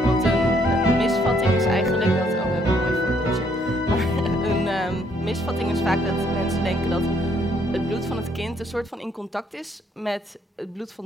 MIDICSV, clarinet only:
0, 0, Header, 1, 2, 480
1, 0, Start_track
1, 0, Key_signature, 1, "minor"
1, 0, Tempo, 404313
1, 296, Time_signature, 6, 3, 24, 8
1, 10544, End_track
2, 0, Start_track
2, 0, Title_t, "Clarinet"
2, 0, Program_c, 0, 71
2, 299, Note_on_c, 0, 76, 90
2, 772, Note_on_c, 0, 79, 84
2, 790, Note_off_c, 0, 76, 0
2, 999, Note_on_c, 0, 76, 94
2, 1017, Note_off_c, 0, 79, 0
2, 1479, Note_off_c, 0, 76, 0
2, 1488, Note_on_c, 0, 76, 77
2, 1711, Note_off_c, 0, 76, 0
2, 1719, Note_on_c, 0, 72, 83
2, 2194, Note_on_c, 0, 71, 74
2, 2212, Note_off_c, 0, 72, 0
2, 2428, Note_off_c, 0, 71, 0
2, 2436, Note_on_c, 0, 72, 79
2, 3149, Note_on_c, 0, 71, 70
2, 3166, Note_off_c, 0, 72, 0
2, 3864, Note_on_c, 0, 69, 65
2, 3882, Note_off_c, 0, 71, 0
2, 4090, Note_off_c, 0, 69, 0
2, 4097, Note_on_c, 0, 71, 56
2, 4580, Note_off_c, 0, 71, 0
2, 4587, Note_on_c, 0, 67, 55
2, 5787, Note_off_c, 0, 67, 0
2, 6059, Note_on_c, 0, 64, 58
2, 9754, Note_off_c, 0, 64, 0
2, 10544, End_track
0, 0, End_of_file